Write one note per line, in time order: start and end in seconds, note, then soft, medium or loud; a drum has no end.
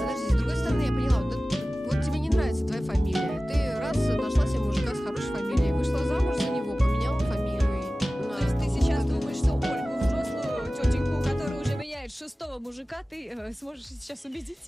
0.00 0.65 B3 medium
0.00 0.65 C#4 medium
0.00 0.66 D#4 medium
0.00 0.10 E4 medium
0.00 0.67 E4 medium
0.00 0.11 G#4 medium
0.00 0.68 G#4 medium
0.00 0.33 C#5 loud
0.29 0.63 B1 medium
0.29 0.74 A#4 loud
0.29 muted clean electric guitar stroke soft
0.29 kick medium
0.29 closed hi-hat medium
0.51 0.63 B3 soft
0.51 0.63 E4 soft
0.51 0.62 A#4 medium
0.51 closed hi-hat soft
0.67 1.38 A#1 loud
0.67 2.28 A#3 medium
0.67 2.28 C4 medium
0.67 2.29 D4 medium
0.67 muted clean electric guitar stroke soft
0.67 closed hi-hat medium
0.67 muted conga medium
0.67 low conga medium
0.72 2.30 F4 soft
0.72 1.14 G#4 medium
0.72 2.31 G#4 medium
1.10 1.24 A#3 medium
1.10 1.24 D4 medium
1.10 1.24 G#4 medium
1.10 1.55 C5 medium
1.10 kick medium
1.10 closed hi-hat medium
1.10 low conga medium
1.32 muted clean electric guitar stroke soft
1.32 closed hi-hat medium
1.50 2.15 D5 medium
1.50 snare loud
1.50 closed hi-hat loud
1.50 high conga medium
1.73 muted clean electric guitar stroke soft
1.73 closed hi-hat soft
1.91 2.25 D2 medium
1.91 2.13 A#3 medium
1.91 2.13 D4 medium
1.91 2.12 G#4 medium
1.91 closed hi-hat medium
1.91 high conga medium
2.13 muted clean electric guitar stroke soft
2.13 closed hi-hat soft
2.29 2.66 D#2 medium
2.29 3.91 D#3 medium
2.29 3.90 A3 medium
2.29 3.90 C#4 medium
2.29 2.49 C#4 medium
2.29 kick loud
2.29 closed hi-hat medium
2.29 muted conga soft
2.33 2.50 F#4 medium
2.33 3.92 F#4 medium
2.33 2.50 A4 medium
2.33 3.93 A4 medium
2.73 muted clean electric guitar stroke soft
2.73 closed hi-hat medium
2.73 muted conga soft
2.94 3.10 D#2 medium
2.94 3.07 C#4 soft
2.94 3.07 F#4 soft
2.94 3.06 A4 medium
2.94 kick medium
2.94 closed hi-hat soft
3.13 3.30 C#4 medium
3.13 3.31 F#4 medium
3.13 3.31 A4 medium
3.13 3.28 F#5 loud
3.13 snare loud
3.13 closed hi-hat medium
3.13 high conga medium
3.29 3.38 D#5 medium
3.36 3.93 E5 loud
3.53 muted clean electric guitar stroke soft
3.53 kick medium
3.53 closed hi-hat medium
3.53 muted conga soft
3.53 low conga medium
3.75 3.88 C#4 soft
3.75 3.88 F#4 soft
3.75 3.87 B4 medium
3.75 closed hi-hat soft
3.91 4.13 G#1 loud
3.91 5.52 A#3 medium
3.91 5.53 C4 medium
3.91 5.54 D#4 medium
3.91 3.98 D5 medium
3.91 muted clean electric guitar stroke soft
3.91 closed hi-hat medium
3.91 muted conga medium
3.96 5.55 F#4 soft
3.96 5.55 G#4 medium
3.96 4.17 D#5 loud
4.19 4.73 C5 loud
4.35 4.88 C2 medium
4.35 4.49 C4 soft
4.35 4.49 F#4 medium
4.35 4.49 G#4 medium
4.35 kick medium
4.35 closed hi-hat medium
4.35 low conga medium
4.57 muted clean electric guitar stroke soft
4.57 closed hi-hat medium
4.75 5.19 G#4 medium
4.75 snare loud
4.75 closed hi-hat loud
4.75 high conga medium
4.97 muted clean electric guitar stroke soft
4.97 closed hi-hat soft
5.16 5.33 C4 medium
5.16 5.34 F#4 medium
5.16 5.34 G#4 medium
5.16 5.53 A#4 medium
5.16 closed hi-hat medium
5.16 high conga medium
5.38 muted clean electric guitar stroke soft
5.38 closed hi-hat soft
5.52 8.76 B3 medium
5.52 8.76 C#4 medium
5.52 5.60 C#5 medium
5.57 6.25 C#2 medium
5.57 11.82 C#3 medium
5.57 11.82 E3 medium
5.57 11.82 G#3 medium
5.57 5.74 B3 medium
5.57 11.82 B3 medium
5.57 11.82 C#4 medium
5.57 8.77 D#4 medium
5.57 5.74 E4 medium
5.57 8.78 E4 medium
5.57 5.75 G#4 medium
5.57 8.79 G#4 medium
5.57 6.79 B4 loud
5.57 kick loud
5.57 closed hi-hat medium
5.57 muted conga medium
5.97 muted clean electric guitar stroke soft
5.97 closed hi-hat medium
5.97 muted conga soft
6.19 6.31 B3 soft
6.19 6.31 E4 medium
6.19 6.30 G#4 medium
6.19 kick medium
6.19 closed hi-hat soft
6.37 6.55 B3 medium
6.37 6.55 E4 medium
6.37 6.56 G#4 medium
6.37 snare loud
6.37 closed hi-hat medium
6.37 high conga medium
6.78 7.78 B1 medium
6.78 7.22 C#5 loud
6.78 muted clean electric guitar stroke soft
6.78 kick medium
6.78 closed hi-hat medium
6.78 muted conga soft
7.00 7.13 B3 soft
7.00 7.12 E4 soft
7.00 7.12 A#4 medium
7.00 closed hi-hat soft
7.18 7.63 D#5 medium
7.18 muted clean electric guitar stroke soft
7.18 closed hi-hat medium
7.18 muted conga medium
7.18 low conga medium
7.59 7.73 B3 medium
7.59 7.73 E4 medium
7.59 7.74 G#4 medium
7.59 8.01 C#5 medium
7.59 kick medium
7.59 closed hi-hat medium
7.59 low conga medium
7.81 muted clean electric guitar stroke soft
7.81 closed hi-hat soft
8.00 8.59 B4 medium
8.00 snare loud
8.00 closed hi-hat loud
8.00 high conga medium
8.21 muted clean electric guitar stroke soft
8.21 closed hi-hat soft
8.40 8.75 A#1 loud
8.40 8.62 B3 medium
8.40 8.62 E4 medium
8.40 8.61 G#4 medium
8.40 closed hi-hat medium
8.40 high conga medium
8.62 muted clean electric guitar stroke soft
8.62 closed hi-hat soft
8.78 9.15 C#2 medium
8.78 10.78 B3 medium
8.78 8.98 B3 medium
8.78 10.79 C#4 medium
8.78 8.99 E4 medium
8.78 kick loud
8.78 closed hi-hat medium
8.78 muted conga soft
8.82 10.81 E4 medium
8.82 8.99 G#4 medium
8.82 10.82 G#4 medium
9.03 closed hi-hat soft
9.21 muted clean electric guitar stroke soft
9.21 closed hi-hat medium
9.21 muted conga soft
9.43 9.59 C#2 medium
9.43 9.56 B3 soft
9.43 9.56 E4 soft
9.43 9.55 G#4 soft
9.43 kick medium
9.43 closed hi-hat soft
9.61 9.79 B3 medium
9.61 9.80 E4 medium
9.61 9.80 G#4 medium
9.61 9.87 F#5 loud
9.61 snare loud
9.61 closed hi-hat medium
9.61 high conga medium
9.85 10.47 E5 loud
10.01 muted clean electric guitar stroke soft
10.01 kick medium
10.01 closed hi-hat medium
10.01 muted conga soft
10.01 low conga medium
10.24 10.37 B3 soft
10.24 10.36 E4 soft
10.24 10.36 A#4 medium
10.24 snare soft
10.24 closed hi-hat medium
10.43 10.59 D#5 loud
10.43 muted clean electric guitar stroke soft
10.43 closed hi-hat medium
10.43 muted conga medium
10.58 10.69 A#4 medium
10.65 11.26 B4 medium
10.65 muted fingered electric bass stroke soft
10.65 closed hi-hat soft
10.83 11.36 F#1 medium
10.83 11.82 B3 soft
10.83 10.97 B3 soft
10.83 11.82 C#4 soft
10.83 11.82 D#4 soft
10.83 10.97 E4 soft
10.83 11.82 E4 soft
10.83 10.98 G#4 medium
10.83 11.82 G#4 medium
10.83 kick loud
10.83 closed hi-hat medium
10.83 low conga medium
11.05 muted clean electric guitar stroke soft
11.05 closed hi-hat soft
11.24 11.82 G#4 medium
11.24 snare medium
11.24 closed hi-hat loud
11.24 high conga medium
11.46 muted clean electric guitar stroke soft
11.46 closed hi-hat soft
11.46 high tom medium
11.64 11.82 B3 medium
11.64 11.82 E4 medium
11.64 11.82 G#4 medium
11.64 closed hi-hat medium
11.64 mid tom loud
11.64 high conga medium